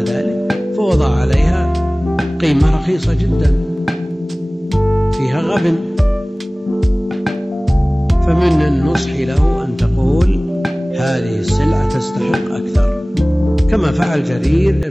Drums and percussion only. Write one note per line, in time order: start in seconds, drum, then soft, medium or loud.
0.06 closed hi-hat soft
0.06 shaker medium
0.50 cross-stick medium
0.50 closed hi-hat medium
0.91 shaker soft
1.33 kick loud
1.33 closed hi-hat medium
1.75 closed hi-hat soft
1.75 shaker soft
2.19 cross-stick loud
2.19 closed hi-hat medium
2.60 kick loud
2.60 shaker soft
3.03 closed hi-hat medium
3.44 kick medium
3.44 shaker soft
3.88 cross-stick loud
3.88 closed hi-hat medium
4.29 shaker soft
4.72 closed hi-hat medium
5.13 closed hi-hat soft
5.13 shaker soft
5.57 cross-stick loud
5.57 closed hi-hat medium
5.97 kick loud
5.97 shaker soft
6.40 closed hi-hat medium
6.83 kick medium
6.83 shaker soft
7.11 cross-stick soft
7.26 cross-stick loud
7.26 closed hi-hat medium
7.68 kick medium
7.68 shaker soft
8.10 kick loud
8.10 closed hi-hat loud
8.51 closed hi-hat soft
8.51 shaker soft
8.95 cross-stick loud
8.95 closed hi-hat medium
9.36 kick medium
9.36 shaker soft
9.79 closed hi-hat medium
10.21 kick medium
10.21 shaker soft
10.65 cross-stick loud
10.65 closed hi-hat medium
11.06 shaker soft
11.48 closed hi-hat medium
11.90 shaker soft
12.34 cross-stick loud
12.34 closed hi-hat medium
12.74 kick medium
12.74 shaker soft
13.17 closed hi-hat medium
13.58 kick medium
13.58 closed hi-hat soft
13.58 shaker soft
14.02 cross-stick medium
14.02 closed hi-hat medium
14.43 shaker soft